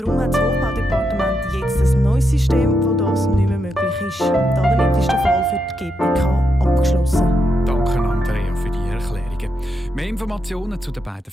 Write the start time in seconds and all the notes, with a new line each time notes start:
0.05 F1 F3 C4 D4 A4
0.34 D5
0.62 A1
0.76 F#1
0.90 A1 E5
1.19 D5
1.47 C2
1.62 B1 A#4
1.75 C2
2.49 E3 A#3 D4 A4
2.61 G2
3.05 E3 A#3 D4 A4
3.33 G2
3.47 F2
3.76 D5
4.20 F3 C4 D4 A4
4.34 C2 E5
4.64 F5
4.78 F3 C4 D4 A4 D5
5.08 G5, muted upright bass stroke
5.23 F2 F5
5.99 F3 C4 D4 A4
6.15 C2
6.64 F3 C4 D4 F4
7.13 F1 F2 D3 A3 F4
7.64 A4
7.72 D5
7.80 F5
7.89 A5
7.99 D6
8.10 F6
8.21 A6